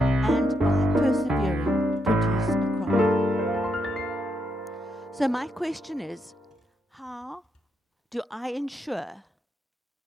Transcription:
0, 0, Header, 1, 2, 480
1, 0, Start_track
1, 0, Key_signature, -2, "minor"
1, 0, Tempo, 337838
1, 1844, Time_signature, 4, 2, 24, 8
1, 1844, Tempo, 389610
1, 3284, Tempo, 461184
1, 9762, End_track
2, 0, Start_track
2, 0, Title_t, "Grand piano"
2, 0, Program_c, 0, 0
2, 0, Note_on_c, 0, 36, 79
2, 333, Note_off_c, 0, 36, 0
2, 401, Note_on_c, 0, 58, 49
2, 405, Note_on_c, 0, 60, 49
2, 405, Note_on_c, 0, 62, 43
2, 413, Note_on_c, 0, 63, 59
2, 706, Note_off_c, 0, 58, 0
2, 708, Note_off_c, 0, 60, 0
2, 708, Note_off_c, 0, 62, 0
2, 713, Note_off_c, 0, 63, 0
2, 859, Note_on_c, 0, 31, 72
2, 865, Note_on_c, 0, 43, 72
2, 1275, Note_off_c, 0, 31, 0
2, 1278, Note_off_c, 0, 43, 0
2, 1345, Note_on_c, 0, 60, 47
2, 1345, Note_on_c, 0, 62, 48
2, 1346, Note_on_c, 0, 58, 58
2, 1357, Note_on_c, 0, 63, 58
2, 1674, Note_off_c, 0, 58, 0
2, 1674, Note_off_c, 0, 60, 0
2, 1674, Note_off_c, 0, 62, 0
2, 1680, Note_off_c, 0, 63, 0
2, 1842, Note_on_c, 0, 38, 72
2, 2232, Note_off_c, 0, 38, 0
2, 2289, Note_on_c, 0, 55, 52
2, 2290, Note_on_c, 0, 60, 50
2, 2300, Note_on_c, 0, 62, 57
2, 2607, Note_off_c, 0, 55, 0
2, 2608, Note_off_c, 0, 60, 0
2, 2613, Note_off_c, 0, 62, 0
2, 2786, Note_on_c, 0, 45, 72
2, 2789, Note_on_c, 0, 33, 68
2, 3218, Note_off_c, 0, 45, 0
2, 3219, Note_off_c, 0, 33, 0
2, 3294, Note_on_c, 0, 55, 50
2, 3295, Note_on_c, 0, 60, 46
2, 3301, Note_on_c, 0, 62, 55
2, 3592, Note_off_c, 0, 55, 0
2, 3592, Note_off_c, 0, 60, 0
2, 3595, Note_off_c, 0, 62, 0
2, 3703, Note_on_c, 0, 43, 63
2, 3734, Note_on_c, 0, 55, 65
2, 3764, Note_on_c, 0, 58, 65
2, 3796, Note_on_c, 0, 65, 61
2, 3827, Note_on_c, 0, 69, 80
2, 4245, Note_on_c, 0, 72, 44
2, 4323, Note_on_c, 0, 77, 39
2, 4405, Note_on_c, 0, 81, 39
2, 4501, Note_on_c, 0, 84, 39
2, 4605, Note_on_c, 0, 89, 38
2, 4718, Note_on_c, 0, 93, 34
2, 4840, Note_on_c, 0, 96, 33
2, 7433, Note_off_c, 0, 43, 0
2, 7464, Note_off_c, 0, 55, 0
2, 7495, Note_off_c, 0, 58, 0
2, 7526, Note_off_c, 0, 65, 0
2, 7557, Note_off_c, 0, 69, 0
2, 7934, Note_off_c, 0, 72, 0
2, 8012, Note_off_c, 0, 77, 0
2, 8094, Note_off_c, 0, 81, 0
2, 8190, Note_off_c, 0, 84, 0
2, 8294, Note_off_c, 0, 89, 0
2, 8407, Note_off_c, 0, 93, 0
2, 8529, Note_off_c, 0, 96, 0
2, 9762, End_track
0, 0, End_of_file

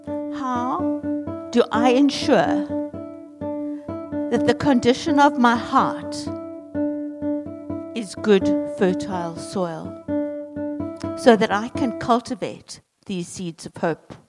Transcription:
0, 0, Header, 1, 2, 480
1, 0, Start_track
1, 0, Tempo, 476569
1, 71, Time_signature, 7, 3, 24, 8
1, 12238, End_track
2, 0, Start_track
2, 0, Title_t, "Nylon-string guitar"
2, 0, Program_c, 0, 24
2, 72, Note_on_c, 0, 62, 67
2, 386, Note_off_c, 0, 62, 0
2, 556, Note_on_c, 0, 64, 57
2, 712, Note_off_c, 0, 64, 0
2, 797, Note_on_c, 0, 62, 52
2, 952, Note_off_c, 0, 62, 0
2, 1038, Note_on_c, 0, 62, 57
2, 1193, Note_off_c, 0, 62, 0
2, 1278, Note_on_c, 0, 64, 55
2, 1590, Note_off_c, 0, 64, 0
2, 1757, Note_on_c, 0, 62, 67
2, 2069, Note_off_c, 0, 62, 0
2, 2236, Note_on_c, 0, 64, 57
2, 2391, Note_off_c, 0, 64, 0
2, 2475, Note_on_c, 0, 62, 52
2, 2631, Note_off_c, 0, 62, 0
2, 2713, Note_on_c, 0, 62, 60
2, 2869, Note_off_c, 0, 62, 0
2, 2957, Note_on_c, 0, 64, 59
2, 3269, Note_off_c, 0, 64, 0
2, 3436, Note_on_c, 0, 62, 71
2, 3749, Note_off_c, 0, 62, 0
2, 3912, Note_on_c, 0, 64, 59
2, 4069, Note_off_c, 0, 64, 0
2, 4150, Note_on_c, 0, 62, 59
2, 4307, Note_off_c, 0, 62, 0
2, 4389, Note_on_c, 0, 62, 58
2, 4547, Note_off_c, 0, 62, 0
2, 4634, Note_on_c, 0, 64, 54
2, 4948, Note_off_c, 0, 64, 0
2, 5112, Note_on_c, 0, 62, 68
2, 5426, Note_off_c, 0, 62, 0
2, 5590, Note_on_c, 0, 64, 55
2, 5748, Note_off_c, 0, 64, 0
2, 5828, Note_on_c, 0, 62, 58
2, 5986, Note_off_c, 0, 62, 0
2, 6068, Note_on_c, 0, 62, 57
2, 6226, Note_off_c, 0, 62, 0
2, 6311, Note_on_c, 0, 64, 58
2, 6626, Note_off_c, 0, 64, 0
2, 6794, Note_on_c, 0, 62, 61
2, 7107, Note_off_c, 0, 62, 0
2, 7269, Note_on_c, 0, 62, 49
2, 7427, Note_off_c, 0, 62, 0
2, 7512, Note_on_c, 0, 64, 49
2, 7669, Note_off_c, 0, 64, 0
2, 7752, Note_on_c, 0, 64, 53
2, 8066, Note_off_c, 0, 64, 0
2, 8230, Note_on_c, 0, 64, 43
2, 8387, Note_off_c, 0, 64, 0
2, 8472, Note_on_c, 0, 62, 69
2, 8786, Note_off_c, 0, 62, 0
2, 8950, Note_on_c, 0, 62, 55
2, 9108, Note_off_c, 0, 62, 0
2, 9187, Note_on_c, 0, 64, 56
2, 9346, Note_off_c, 0, 64, 0
2, 9432, Note_on_c, 0, 64, 53
2, 9747, Note_off_c, 0, 64, 0
2, 9918, Note_on_c, 0, 64, 52
2, 10073, Note_off_c, 0, 64, 0
2, 10155, Note_on_c, 0, 62, 66
2, 10469, Note_off_c, 0, 62, 0
2, 10637, Note_on_c, 0, 62, 62
2, 10793, Note_off_c, 0, 62, 0
2, 10874, Note_on_c, 0, 64, 57
2, 11031, Note_off_c, 0, 64, 0
2, 11114, Note_on_c, 0, 64, 61
2, 11428, Note_off_c, 0, 64, 0
2, 11596, Note_on_c, 0, 64, 52
2, 11752, Note_off_c, 0, 64, 0
2, 11834, Note_on_c, 0, 64, 70
2, 12149, Note_off_c, 0, 64, 0
2, 12238, End_track
0, 0, End_of_file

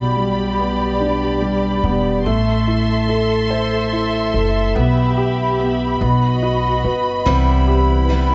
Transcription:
0, 0, Header, 1, 5, 480
1, 0, Start_track
1, 0, Tempo, 834492
1, 1298, Time_signature, 6, 3, 24, 8
1, 4798, End_track
2, 0, Start_track
2, 0, Title_t, "String section"
2, 0, Program_c, 0, 48
2, 0, Note_on_c, 0, 67, 58
2, 0, Note_on_c, 0, 74, 54
2, 0, Note_on_c, 0, 83, 63
2, 1276, Note_off_c, 0, 83, 0
2, 1284, Note_off_c, 0, 74, 0
2, 1285, Note_off_c, 0, 67, 0
2, 1297, Note_on_c, 0, 76, 59
2, 1298, Note_on_c, 0, 69, 63
2, 1299, Note_on_c, 0, 84, 70
2, 2723, Note_off_c, 0, 69, 0
2, 2723, Note_off_c, 0, 84, 0
2, 2735, Note_on_c, 0, 67, 62
2, 2735, Note_on_c, 0, 83, 70
2, 3435, Note_off_c, 0, 76, 0
2, 3449, Note_off_c, 0, 67, 0
2, 3454, Note_on_c, 0, 75, 56
2, 3455, Note_on_c, 0, 66, 63
2, 4168, Note_off_c, 0, 75, 0
2, 4169, Note_off_c, 0, 66, 0
2, 4169, Note_on_c, 0, 71, 54
2, 4171, Note_on_c, 0, 64, 60
2, 4798, Note_off_c, 0, 64, 0
2, 4798, Note_off_c, 0, 71, 0
2, 4798, Note_off_c, 0, 83, 0
2, 4798, End_track
3, 0, Start_track
3, 0, Title_t, "Grand piano"
3, 0, Program_c, 1, 0
3, 0, Control_c, 1, 64, 127
3, 0, Note_on_c, 1, 47, 55
3, 97, Note_on_c, 1, 55, 44
3, 340, Note_on_c, 1, 59, 42
3, 578, Note_on_c, 1, 62, 47
3, 808, Note_off_c, 1, 55, 0
3, 817, Note_on_c, 1, 55, 44
3, 1051, Note_off_c, 1, 59, 0
3, 1060, Note_on_c, 1, 59, 46
3, 1275, Note_off_c, 1, 47, 0
3, 1276, Note_off_c, 1, 62, 0
3, 1283, Note_off_c, 1, 55, 0
3, 1291, Note_off_c, 1, 59, 0
3, 1300, Note_on_c, 1, 57, 58
3, 1304, Control_c, 1, 64, 0
3, 1406, Control_c, 1, 64, 127
3, 1536, Note_on_c, 1, 64, 43
3, 1778, Note_on_c, 1, 69, 44
3, 2016, Note_on_c, 1, 72, 48
3, 2249, Note_off_c, 1, 64, 0
3, 2257, Note_on_c, 1, 64, 45
3, 2488, Note_off_c, 1, 69, 0
3, 2497, Note_on_c, 1, 69, 46
3, 2715, Note_off_c, 1, 57, 0
3, 2715, Note_off_c, 1, 72, 0
3, 2723, Note_off_c, 1, 64, 0
3, 2730, Note_off_c, 1, 69, 0
3, 2735, Note_on_c, 1, 59, 56
3, 2743, Control_c, 1, 64, 0
3, 2861, Control_c, 1, 64, 127
3, 2976, Note_on_c, 1, 67, 45
3, 3208, Note_off_c, 1, 59, 0
3, 3217, Note_on_c, 1, 59, 44
3, 3442, Note_off_c, 1, 67, 0
3, 3446, Note_off_c, 1, 59, 0
3, 3455, Note_on_c, 1, 59, 52
3, 3463, Control_c, 1, 64, 0
3, 3557, Control_c, 1, 64, 127
3, 3695, Note_on_c, 1, 66, 42
3, 3695, Note_on_c, 1, 75, 56
3, 3937, Note_on_c, 1, 71, 44
3, 4153, Note_off_c, 1, 75, 0
3, 4155, Note_off_c, 1, 59, 0
3, 4162, Note_off_c, 1, 66, 0
3, 4170, Note_off_c, 1, 71, 0
3, 4177, Note_on_c, 1, 60, 53
3, 4185, Control_c, 1, 64, 0
3, 4298, Control_c, 1, 64, 127
3, 4416, Note_on_c, 1, 67, 42
3, 4660, Note_on_c, 1, 71, 43
3, 4798, Note_off_c, 1, 60, 0
3, 4798, Note_off_c, 1, 67, 0
3, 4798, Note_off_c, 1, 71, 0
3, 4798, End_track
4, 0, Start_track
4, 0, Title_t, "Steel-string acoustic guitar"
4, 0, Program_c, 2, 25
4, 4173, Note_on_c, 2, 48, 67
4, 4175, Note_on_c, 2, 52, 72
4, 4178, Note_on_c, 2, 55, 77
4, 4180, Note_on_c, 2, 59, 67
4, 4183, Note_on_c, 2, 64, 76
4, 4646, Note_off_c, 2, 52, 0
4, 4653, Note_on_c, 2, 52, 59
4, 4655, Note_off_c, 2, 48, 0
4, 4657, Note_off_c, 2, 55, 0
4, 4659, Note_on_c, 2, 55, 58
4, 4660, Note_off_c, 2, 64, 0
4, 4662, Note_off_c, 2, 59, 0
4, 4665, Note_on_c, 2, 59, 51
4, 4669, Note_on_c, 2, 64, 57
4, 4798, Note_off_c, 2, 52, 0
4, 4798, Note_off_c, 2, 55, 0
4, 4798, Note_off_c, 2, 59, 0
4, 4798, Note_off_c, 2, 64, 0
4, 4798, End_track
5, 0, Start_track
5, 0, Title_t, "Upright bass"
5, 0, Program_c, 3, 32
5, 0, Note_on_c, 3, 35, 85
5, 1034, Note_off_c, 3, 35, 0
5, 1056, Note_on_c, 3, 28, 72
5, 1282, Note_off_c, 3, 28, 0
5, 1300, Note_on_c, 3, 33, 81
5, 2475, Note_off_c, 3, 33, 0
5, 2497, Note_on_c, 3, 30, 72
5, 2723, Note_off_c, 3, 30, 0
5, 2737, Note_on_c, 3, 35, 82
5, 3434, Note_off_c, 3, 35, 0
5, 3457, Note_on_c, 3, 35, 82
5, 3914, Note_off_c, 3, 35, 0
5, 3937, Note_on_c, 3, 31, 63
5, 4163, Note_off_c, 3, 31, 0
5, 4177, Note_on_c, 3, 36, 80
5, 4798, Note_off_c, 3, 36, 0
5, 4798, End_track
0, 0, End_of_file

